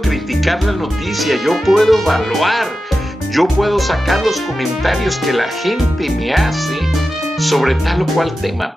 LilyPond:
<<
  \new Staff \with { instrumentName = "Trumpet" } { \time 5/4 \key ees \major \tempo 4 = 104 r4. aes'16 bes'16 ces''16 aes'16 aes'16 bes'16 ces''16 bes'8 ces''8 aes'8.~ | aes'16 r4 r16 c''16 d''16 ees''16 c''16 f'16 g'16 ees'16 f'8 aes'8 bes'8.~ | bes'16 r8. c''16 d''8 c''16 d''16 ees''8 bes'4 r4 r16 | }
  \new Staff \with { instrumentName = "Grand piano" } { \time 5/4 \key ees \major ees'8 d'8 ees'4 ees'8 d'4 ees'8 g''4 | c'8 d'8 ees'8 c'4 d'8 ees'8 g'8 g'8 f'8 | ees'8 d'8 ees'4 ees'8 d'4 ees'8 g'4 | }
  \new Staff \with { instrumentName = "Hollow-body jazz guitar" } { \time 5/4 \key ees \major <aes ces' ees' aes'>1~ <aes ces' ees' aes'>4 | <g c' ees' g'>1~ <g c' ees' g'>4 | <bes c' f' g'>1 <bes c' f' g'>4 | }
  \new Staff \with { instrumentName = "Fretless electric bass" } { \clef bass \time 5/4 \key ees \major aes,16 r16 ees,16 r16 aes,8. aes,8 r8 aes,8 aes,16 f,16 aes,8 r8. | c,16 r16 g,16 r16 c8. c,8 r8 c8 c,16 bes,,16 c8 r8. | ees,16 r16 bes,,16 r16 ees8. ees,8 r8 ees8 ees,16 c,16 ees8 bes,16 g,16 f,16 | }
  \new DrumStaff \with { instrumentName = "Drums" } \drummode { \time 5/4 <hh bd>8 hh8 <hh bd sn>8 <hh bd>8 <hh sn>8 hh8 hh8 hh8 <hh sn>8 hh8 | <hh bd>8 hh8 <hh bd>8 <hh bd>8 <hh sn>8 <hh sn>8 hh8 hh8 <hh sn>8 hh8 | <hh bd>8 hh8 <hh bd>8 <hh sn>8 <hh sn>8 hh8 hh8 hh8 <hh sn>8 <hh sn>8 | }
>>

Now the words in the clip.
criticar la noticia, yo puedo evaluar, yo puedo sacar los comentarios que la gente me hace sobre tal o cual tema,